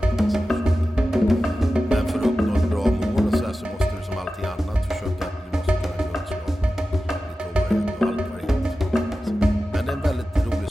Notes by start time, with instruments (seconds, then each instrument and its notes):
0.03 bombo low, cowbell, djembe bass
0.12 talking drum A#3
0.19 talking drum G#3, bombo rim, djembe slap
0.34 cowbell, djembe slap, djembe tone
0.50 talking drum A#3, bombo rim, djembe tone
0.66 cowbell, djembe bass
0.81 djembe tone
0.97 talking drum C4, bombo low, cowbell
1.13 talking drum A#3, cowbell, djembe slap
1.22 talking drum G#3
1.28 talking drum A#3, djembe slap, djembe tone, djembe bass
1.44 bombo rim, cowbell, djembe tone
1.60 talking drum C4, bombo rim, djembe bass
1.75 talking drum A#3, cowbell, djembe tone
1.91 talking drum C4, bombo low, cowbell, djembe bass
2.07 djembe slap
2.09 djembe slap
2.15 talking drum C4
2.23 talking drum A#3, bombo rim, cowbell, djembe slap, djembe tone
2.25 djembe slap
2.39 talking drum G#3, bombo rim, djembe slap, djembe tone
2.55 bombo rim, cowbell, djembe bass
2.63 talking drum A#3
2.71 talking drum C4, bombo rim, djembe slap, djembe tone
2.85 talking drum A#3, bombo low, cowbell
3.02 talking drum G#3, bombo rim, cowbell, djembe slap
3.17 talking drum G#3, bombo rim, djembe slap, djembe tone, djembe bass
3.33 talking drum A#3, bombo rim, cowbell, djembe tone
3.49 djembe slap
3.65 cowbell, djembe slap, djembe tone
3.80 bombo low, cowbell, djembe bass
3.96 bombo rim, djembe slap
4.12 cowbell, djembe tone
4.27 bombo rim
4.42 cowbell, djembe bass
4.59 djembe tone
4.74 bombo low, cowbell
4.90 cowbell, djembe slap
5.05 djembe tone, djembe bass
5.21 bombo rim, cowbell, djembe slap
5.37 bombo rim
5.52 cowbell, djembe tone
5.68 bombo low, cowbell, djembe bass
5.83 bombo rim, djembe slap
5.99 cowbell, djembe tone
6.15 bombo rim, djembe slap
6.31 cowbell, djembe bass
6.46 djembe tone
6.62 bombo low, cowbell
6.78 cowbell, djembe slap
6.93 djembe tone, djembe bass
7.09 bombo rim, cowbell, djembe slap
7.25 bombo rim
7.40 cowbell, djembe tone
7.55 bombo low, cowbell, djembe bass
7.71 talking drum G#3, bombo rim, djembe slap
7.88 cowbell, djembe tone
8.01 talking drum A#3, bombo rim
8.18 cowbell, djembe bass
8.34 djembe tone
8.43 talking drum D#4
8.49 talking drum C4, bombo low, cowbell, djembe slap
8.64 cowbell, djembe tone
8.81 djembe slap, djembe tone, djembe bass
8.93 talking drum A#3, bombo rim, cowbell, djembe slap
9.12 bombo rim, djembe slap
9.27 talking drum G#3, djembe tone
9.41 talking drum G#3, bombo low, cowbell, djembe slap, djembe tone, djembe bass
9.73 bombo rim, cowbell, djembe slap, djembe tone
9.89 bombo rim, djembe slap
10.04 cowbell, djembe slap, djembe tone, djembe bass
10.20 djembe slap, djembe tone
10.35 bombo low, cowbell, djembe tone
10.52 cowbell, djembe slap, djembe tone